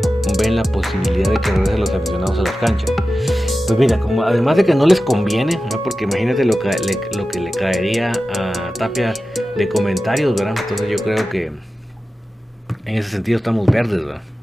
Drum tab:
HH |x---xxxxx---x---x---x---x---x---|x---x---x---x---x---x---x-------|x---o---x---x-------------------|x---x---x---x---x---x---x-------|
CP |----------------x-----------x---|----------------x---------------|--------------------------------|--------------------------------|
SD |--------------------------r-----|--------------------------r-----|--------------------------------|--------------------------------|
BD |------------------------------o-|--------------------------------|--------------------------------|--------------------------------|

HH |x---xxxxx---x---x---x---x---x---|x---x---x---x---x---x---x-------|x---x---x---x---x---x---x---x---|
CP |--------------------------------|--------------------------------|----------------x-----------x---|
SD |--------------------------------|--------------------------------|--------------------------------|
BD |--------------------------------|--------------------------------|--------------------------------|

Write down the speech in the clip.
ven la posibilidad de que regresen los aficionados a las canchas? Pues mira, como además de que no les conviene, porque imagínate lo que, le, lo que le caería a Tapia de comentarios, ¿verdad? Entonces yo creo que en ese sentido estamos verdes.